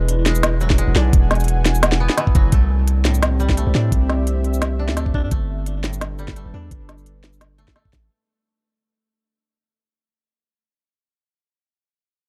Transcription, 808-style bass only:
Already playing: E1
0.88 E1
0.96 B1
1.13 E1
2.35 F#1
2.53 C2
3.67 C2
3.75 A2
3.92 C2
4.89 D2
5.24 A2
5.32 G1
6.46 G1
6.54 E2
6.71 G1
7.93 A1

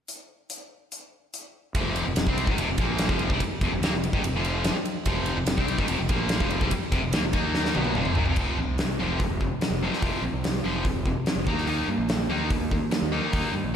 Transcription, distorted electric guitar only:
1.75 F2 C3 F3
2.07 F2 C3
2.18 F2 C3
2.28 C3 G3 C4
2.49 G#2 D#3
2.60 F2 C3
2.71 F2 C3
2.79 A#2 F3 A#3
3.09 F2 C3 F3
3.33 C3 G3
3.42 muted distorted electric guitar stroke
3.63 F2 C3
3.73 F2 C3
3.84 D#3 A#3
3.94 F2 C3
4.14 G#2 D#3
4.24 F2 C3
4.36 F2 C3 F3
4.76 muted distorted electric guitar stroke
5.07 F2 C3 F3
5.37 F2 C3
5.48 F2 C3
5.57 C3 G3 C4
5.78 G#2 D#3
5.89 F2 C3
6.00 F2 C3
6.09 A#2 F3 A#3
6.40 F2 C3 F3
6.61 C3 G3
6.73 muted distorted electric guitar stroke
6.92 F2 C3
7.03 F2 C3
7.14 D#3 A#3
7.25 F2 C3
7.34 D#3 A#3 D#4
7.75 B2 F#3 B3
7.97 F2 C3 F3
8.17 G#2 D#3
8.28 F2 C3
8.39 F2 C3 F3
8.60 F2 C3
8.80 F2 C3
8.99 F2 C3 F3
9.21 F2 C3
9.42 F2 C3
9.62 F2 C3
9.82 F2 C3 F3
10.02 F2 C3 F3
10.23 F2 C3
10.44 F2 C3
10.64 F2 C3 F3
10.85 F2 C3
11.07 F2 C3
11.27 F2 C3
11.47 D#3 A#3 D#4
11.67 D#3 A#3 D#4
11.89 D#3 A#3
12.10 D#3 A#3
12.30 D#3 A#3 D#4
12.52 D#3 A#3
12.71 D#3 A#3
12.91 D#3 A#3
13.12 D#3 A#3 D#4
13.32 D#3 A#3 D#4
13.54 D#3 A#3

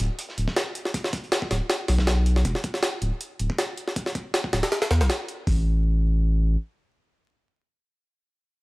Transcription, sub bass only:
0.00 D1
0.38 D1
1.51 D1
1.89 B1
2.45 E1
3.02 D1
3.40 D1
4.53 D1
4.91 E2
5.01 B1
5.47 A1

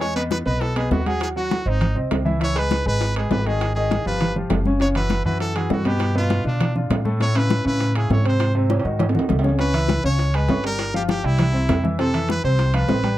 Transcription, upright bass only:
Already playing: E2
0.46 B1
0.91 D#2
1.66 G#1
1.96 C2
2.11 C#2
2.86 G#1
3.30 G#1
4.06 G1
4.50 F#1
5.25 F#2
5.70 G2
6.45 B2
6.90 A2
7.66 A2
8.10 G#2
8.85 G#2
9.15 D#2
9.30 C#2
10.04 C#2
10.49 G1
11.24 C2
11.69 F2
12.44 C2
12.89 A1

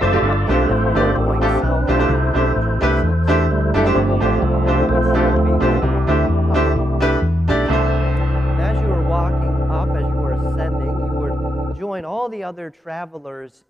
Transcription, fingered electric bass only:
0.01 F#1
0.22 G1
0.49 B1
0.69 A1
0.95 G1
1.16 A1
1.63 B1
1.88 B1
2.09 C2
2.35 B1
2.56 A1
2.82 C2
3.02 E2
3.49 D2
3.74 F#1
3.96 G1
4.21 A1
4.42 C2
4.89 B1
5.36 D2
5.61 B1
5.82 C2
6.07 D2
6.29 E2
6.54 D2
6.75 C2
7.22 E2
7.48 B1
7.70 C2

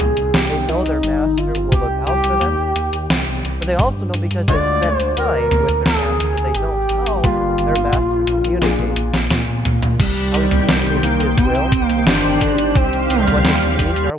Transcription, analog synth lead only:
Already playing: G#4
0.34 G4
0.68 D#4
1.38 F4
1.72 G4
2.07 G4
4.48 D5
4.97 C5
5.18 A#4
5.87 G#4
6.56 G4
7.25 F4
10.00 G3
11.03 A#3
11.38 C4
11.87 A#3
12.07 D4
12.76 C4
13.11 G3
13.45 G3
13.80 G3

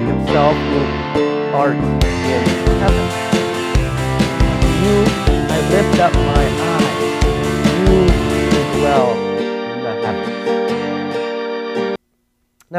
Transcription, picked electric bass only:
0.07 C2
0.29 D2
0.50 D2
1.15 D3
1.80 D2
2.02 F2
2.66 C2
2.88 F2
3.75 C2
4.40 C2
4.62 C2
5.27 D2
5.49 D2
6.14 A1
6.35 D2
7.22 D2
7.87 D2
8.09 D2
8.74 D2

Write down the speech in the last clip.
Himself who art in heaven. Unto you I lift up my eyes, you who dwell in the heavens. And